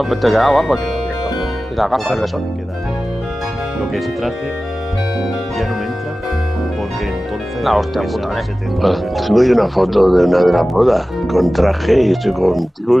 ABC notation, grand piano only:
X:1
M:4/4
L:1/8
Q:"Swing" 1/4=172
K:Abmix
V:1 name="Grand piano"
z6 z [G,B,CEG] | z4 z [F,=A,CEF] z2 | z4 z [A,B,CDF] z2 | z4 z [=G,B,CDF] z2 |
z4 z [G,B,CEF] z2 | z4 z [=G,B,DEF] z2 | z [GAc] [EBce] [Gceg] [Aefa] z3 | z [CGAc] [EBce] [Gceg] [Aefa] z3 |
z4 e f d e |]
V:2 name="Grand piano"
z8 | z8 | z8 | z8 |
z8 | z8 | z [G,B,CF]3 z4 | z3 [G,B,CF] z4 |
[F,B,_CE] z6 z |]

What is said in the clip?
No, pero te quedaba traje, guapo. Me quedaba bien, la verdad. Y las Poca gafas de eso. me queda bien, pero lo que ese traje ya no me entra porque entonces La hostia puta, eh. 78 Tengo ahí una foto de una de las bodas con traje y estoy contigo